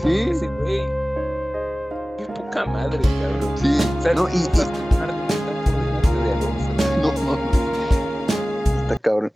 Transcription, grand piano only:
X:1
M:4/4
L:1/16
Q:1/4=80
K:Db
V:1 name="Grand piano"
z6 d2 e2 f2 f g a2 | z16 | z16 |]
V:2 name="Grand piano"
D2 A,2 c2 E2 A2 E2 A,2 C2 | D2 A,2 D,4 A,2 E,2 A,4 | B,,2 A,2 D4 F2 D2 A,4 |]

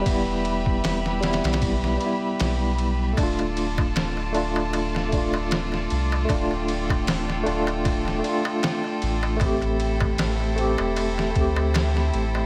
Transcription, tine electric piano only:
X:1
M:4/4
L:1/8
Q:"Swing 16ths" 1/4=77
K:Ddor
V:1 name="Tine electric piano"
[G,B,E]3 [G,B,E]2 [G,B,E]3 | [A,DF]3 [A,DF]2 [A,DF]3 | [A,DF]3 [A,DF]2 [A,DF]3 | [A,CG]3 [A,CG]2 [A,CG]3 |]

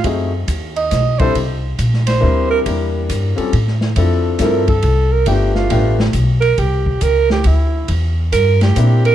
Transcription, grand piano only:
X:1
M:3/4
L:1/8
Q:"Swing" 1/4=138
K:Cmix
V:1 name="Grand piano"
[A,C^D^F_A] z4 [G,C=DE=A] | z4 [G,CDEB]2 | [G,B,DEB]3 [G,C_DFA] z2 | [F,CDEA]2 [F,CDEA] z3 |
[A,=B,DFG]2 [A,B,DFG] z3 | z6 | z4 [B,CDEG]2 |]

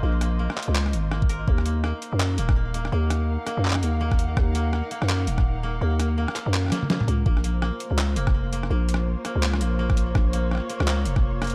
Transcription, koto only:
X:1
M:4/4
L:1/8
Q:"Swing 16ths" 1/4=166
K:Bbm
V:1 name="Koto"
B, B, B,3 z B, B | B, B, B,3 B, B, B, | B,3 B, B, B, B,2- | B, B, B, B, B,3 B, |
B, B, B,3 B, B, B, | B, B, B,3 B, B, B, | B,3 B, B, B, B,2- | B, B, B, B, B,3 B, |]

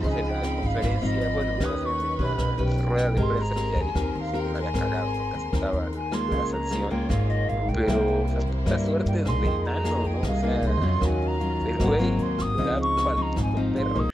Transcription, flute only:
X:1
M:4/4
L:1/8
Q:1/4=153
K:Ab
V:1 name="Flute"
a g2 f2 e3 | e' d'2 =b2 g3 | c' b2 a2 f g a- | a6 a c'- |
c' b2 g f e f g- | g3 z3 g c'- | c' b2 g f2 c'2 | a b4- b c' e'- |
e' d'2 b a z c' e' |]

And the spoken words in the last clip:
pues, en la conferencia, bueno, más bien en la rueda de prensa, pues ya dijo que pues, sí, que la había cagado, ¿no? Que aceptaba la sanción. Pero, o sea, puta suerte del nano, ¿no? O sea, el güey está pa'l puto perro,